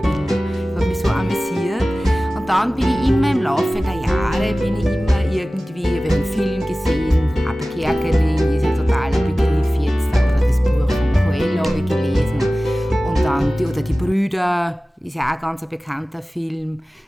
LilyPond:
<<
  \new Staff \with { instrumentName = "Nylon-string guitar" } { \time 4/4 \key d \major \tempo 4 = 119 cis''8 b'4 bes'4. g'8 bes'8 | a'4. a'8 g'8 fis'8 fis'8 a'8 | g'4 b'8 d''2 r8 | \key g \major b'8 g'8 a'8 b'2 r8 |
b'8 g'8 a'8 bes'2 r8 | d''8 b'8 c''8 d''8 d''8 b'8 c''8 d''8 | b'8 g'4 a'8 fis'4 r4 | }
  \new Staff \with { instrumentName = "Nylon-string guitar" } { \time 4/4 \key d \major << { <g d' fis'>8 <g d' fis'>4. <cis' g' bes'>8 <cis' g' bes'>4 <fis cis' e'>8~ | <fis cis' e'>4. <fis cis' e'>4. <fis cis' e'>8 r8 | <g c' e'>8 <g c' e'>4. <c' fis' a'>4. <b fis' a'>8~ | \key g \major <b fis' a'>4 r8 <b fis' a'>4 <b fis' a'>4 <b e' g'>8~ |
<b e' g'>4 <b e' g'>8 r8 <ais e' g'>8 <ais e' g'>4 <a d' fis'>8~ | <a d' fis'>4. <a d' fis'>4 <a d' fis'>4 <c' g' b'>8~ | <c' g' b'>4 <c' g' b'>4 <c' ees' fis'>8 <c' ees' fis'>4. | } \\ { e2 a2 | d2 a,2 | a,2 d2 | g2 d2 |
cis2 fis2 | b,2 fis2 | a2 d2 | } >> }
  \new Staff \with { instrumentName = "Upright bass" } { \clef bass \time 4/4 \key d \major e,2 a,,8 r4. | d,2 a,,8 r4. | a,,2 d,8 r4. | \key g \major g,,2 d,8 d,4. |
cis,2 fis,8 cis,4. | b,,2 fis,8 fis,4. | a,,2 d,8 a,,4. | }
  \new DrumStaff \with { instrumentName = "Drums" } \drummode { \time 4/4 <hh bd>8 <hh ss>8 hh8 <hh bd>8 <hh bd ss>8 hh8 hh8 <hh bd>8 | <hh bd ss>8 hh8 hh8 <hh bd ss>8 <hh bd>8 hh8 <hh ss>8 <hh bd>8 | <hh bd>8 <hh ss>8 hh8 <hh bd>8 <hh bd ss>8 hh8 hh8 <hh bd>8 | <hh bd ss>8 hh8 hh8 <hh bd ss>8 <hh bd>8 hh8 <hh ss>8 hh8 |
<hh bd>8 <hh ss>8 hh8 <hh bd>8 <hh bd ss>8 hh8 hh8 hh8 | <hh bd ss>8 hh8 hh8 <hh bd ss>8 <hh bd>8 hh8 <hh ss>8 hh8 | <hh bd>8 <hh ss>8 hh8 <hh bd>8 <hh bd ss>8 hh8 hh8 <hh bd>8 | }
>>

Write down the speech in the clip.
Billa. Das hat mich so amüsiert. Und dann bin ich immer im Laufe der Jahre, bin ich immer irgendwie, habe einen Film gesehen, Happe Kerkeling ist ja totaler Begriff jetzt, oder das Buch vom Coelho habe ich gelesen. Und dann, die, oder die Brüder, ist ja auch ein ganz bekannter Film.